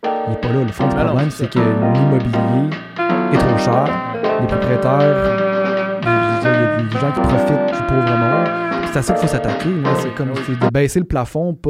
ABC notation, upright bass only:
X:1
M:4/4
L:1/8
Q:"Swing" 1/4=157
K:Eblyd
V:1 name="Upright bass" clef=bass
z2 B,,,3 z B,,,2- | B,,, z B,,,3 z B,,,2 | E,,4 B,,,4 | G,,,3 _F,, B,,,4 |
E,,2 D,,2 B,,,3 D,, | E,,4 B,,,2 B,,2 | G,,,2 B,,2 B,,,3 z |]